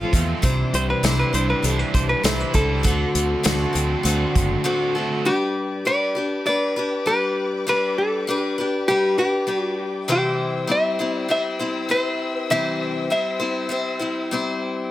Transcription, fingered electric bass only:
0.13 0.32 E2 medium
0.43 0.62 C2 medium
0.73 0.92 C2 medium
1.03 1.22 C2 medium
1.33 1.53 C2 medium
1.63 1.82 C2 loud
1.94 2.13 C2 medium
2.24 2.43 C2 medium
2.55 2.85 C#2 medium
2.85 3.04 D2 loud
3.15 3.34 D2 loud
3.45 3.64 D2 medium
3.75 3.94 D2 medium
4.04 4.24 D2 medium
4.35 4.55 F#1 medium

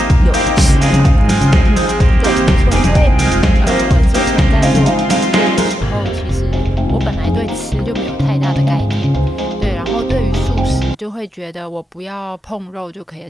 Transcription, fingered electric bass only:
0.10 0.20 C2 medium
0.46 muted fingered electric bass stroke soft
0.57 0.90 C#3 loud
0.94 1.13 C#3 medium
1.17 1.37 G#2 medium
1.41 1.51 C#3 medium
1.53 1.63 C#2 medium
2.00 2.11 G#1 medium
2.37 muted fingered electric bass stroke soft
2.48 2.81 F1 loud
2.84 3.04 F1 medium
3.08 3.28 C2 medium
3.32 3.41 F1 medium
3.43 3.54 F2 medium
3.91 4.01 C2 medium
4.27 muted fingered electric bass stroke soft
4.38 4.71 C#3 loud
4.74 4.86 C#3 medium
5.81 5.92 G#1 medium
6.18 muted fingered electric bass stroke soft
6.29 6.62 F1 medium
6.65 6.85 F1 medium
6.90 7.09 C2 medium
7.13 7.22 F1 medium
7.25 7.35 F2 medium
7.72 7.82 C2 medium
8.08 muted fingered electric bass stroke soft
8.20 8.52 C#3 medium
8.56 8.75 C#3 medium
8.80 8.99 G#2 medium
9.04 9.13 C#3 medium
9.15 9.25 C#2 medium
9.62 9.73 G#1 medium
9.99 muted fingered electric bass stroke soft
10.10 10.43 F1 medium
10.47 10.66 F1 medium
10.70 10.89 C2 medium

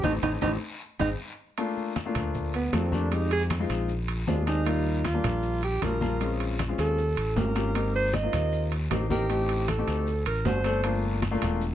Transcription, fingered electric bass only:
0.03 0.18 A1 loud
0.22 0.37 A1 loud
0.42 0.56 A1 loud
1.00 1.14 G#1 loud
2.15 2.69 D2 medium
2.73 3.64 F2 medium
3.69 4.24 A#1 medium
4.28 5.18 D#2 loud
5.24 5.78 A#1 medium
5.82 6.73 A#1 medium
6.78 7.14 D#2 medium
7.17 7.35 A1 medium
7.36 8.27 G#1 medium
8.33 8.87 D#2 medium
8.91 9.82 A1 loud
9.88 10.23 D2 loud
10.26 10.44 A1 medium
10.45 11.36 G1 medium
11.42 11.74 E1 medium

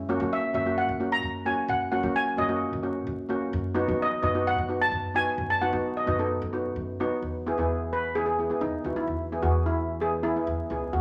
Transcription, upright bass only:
0.00 0.18 F#2 medium
0.20 0.52 F#3 medium
0.54 0.87 F#2 medium
0.89 1.21 F#2 medium
1.23 1.45 F#2 medium
1.68 2.01 F#2 medium
2.03 2.36 F#3 medium
2.38 2.71 F#2 medium
2.73 3.05 F#2 medium
3.07 3.29 F#2 medium
3.53 3.86 F#2 loud
3.88 4.21 F#3 medium
4.23 4.55 F#2 medium
4.58 4.90 F#2 medium
4.92 5.13 F#2 medium
5.38 5.71 F#2 loud
5.73 6.05 F#3 medium
6.07 6.40 F#2 medium
6.42 6.74 F#2 medium
6.76 6.98 F#2 medium
7.22 7.55 E2 medium
7.58 8.46 E2 medium
8.61 8.72 E2 medium
8.84 9.07 C#2 medium
9.07 9.41 E2 medium
9.43 10.32 E2 medium
10.47 10.58 E2 medium
10.70 10.92 C#2 medium
10.93 11.01 D#2 medium

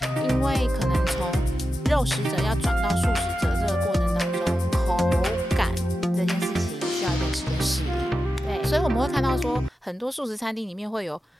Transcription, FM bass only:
0.00 0.19 C3 medium
0.29 0.50 C2 medium
0.81 1.24 C2 medium
1.34 1.76 C2 medium
1.86 2.28 C3 medium
2.38 2.59 C2 medium
2.90 3.32 F2 medium
3.42 3.85 F2 medium
3.94 4.37 F3 medium
4.47 4.68 F2 loud
4.99 5.41 F2 loud
5.51 5.93 F2 medium
6.03 6.45 F3 medium
6.55 6.66 F2 medium
7.07 7.39 C2 medium
7.47 7.57 C2 medium
7.60 8.02 C2 medium
8.12 8.54 C2 medium
8.64 9.06 C2 medium
9.16 9.48 C2 medium
9.55 9.66 C2 medium

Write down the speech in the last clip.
因为可能从肉食者要转到素食者这个过程当中，口感这件事情需要一段时间适应，对，所以我们会看到说很多素食餐厅里面会有